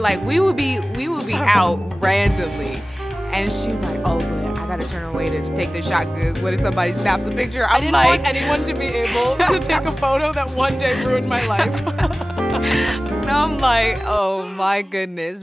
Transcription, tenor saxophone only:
2.99 3.14 G4 medium
3.13 3.35 F4 medium
3.35 3.51 D#4 medium
3.49 3.73 D4 medium
3.72 3.86 C4 medium
3.84 4.08 D4 medium
4.07 4.23 C4 medium
4.21 4.43 A#3 medium
4.43 4.76 G#3 medium
5.52 5.66 C#4 medium
5.65 6.23 D#4 loud
6.58 6.74 C#4 medium
6.73 7.31 D4 medium
8.18 8.43 C#4 medium
8.41 8.57 D4 medium
8.55 8.78 D#4 medium
8.76 8.93 F4 medium
8.91 9.13 G4 medium
9.14 9.29 F4 medium
9.27 9.50 D#4 medium
9.49 9.65 C4 loud
9.64 9.84 C#4 medium
9.85 9.92 G3 medium
11.65 11.81 C#4 medium
11.79 12.01 D4 medium
12.02 12.18 D#4 medium
12.16 12.38 F4 medium
12.38 12.54 G4 loud
12.53 13.11 F4 medium
13.11 13.26 D#4 loud
13.25 13.47 D4 medium
13.48 13.61 D#4 medium
13.60 13.82 F4 medium
13.82 13.98 F#4 medium
13.97 14.18 G4 medium

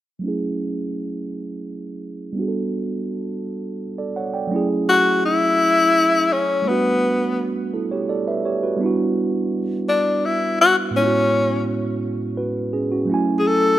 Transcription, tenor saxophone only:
4.89 5.21 F#4 medium
5.25 6.34 E4 loud
6.32 6.70 C#4 medium
6.68 7.47 B3 medium
9.89 10.26 D4 medium
10.25 10.59 E4 medium
10.61 10.76 F#4 medium
10.96 11.71 C#4 medium
13.39 13.49 G#4 medium
13.47 13.79 A4 medium

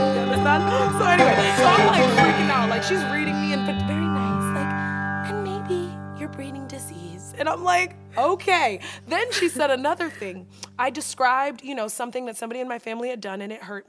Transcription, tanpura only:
0.00 0.33 G2 medium
0.00 0.85 D3 medium
0.00 1.38 G3 medium
0.34 3.76 G2 medium
0.85 2.19 D3 medium
1.38 1.90 G3 medium
1.90 2.73 G3 medium
2.19 4.31 D3 medium
2.73 3.25 G3 medium
3.25 9.79 G3 medium
3.76 10.91 G2 medium
4.31 11.46 D3 medium

